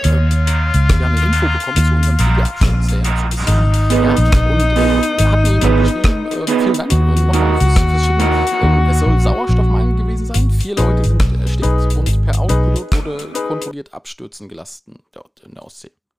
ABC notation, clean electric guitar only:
X:1
M:4/4
L:1/8
Q:"Swing 16ths" 1/4=70
K:G#dor
V:1 name="Clean electric guitar"
z [A,DFA] z [A,DFA] z [A,DFA] z [A,DFA] | z [B,DGB] z [B,DGB] z [B,DGB] z [B,DGB] | z [A,DFA] z [A,DFA] z4 | z8 |]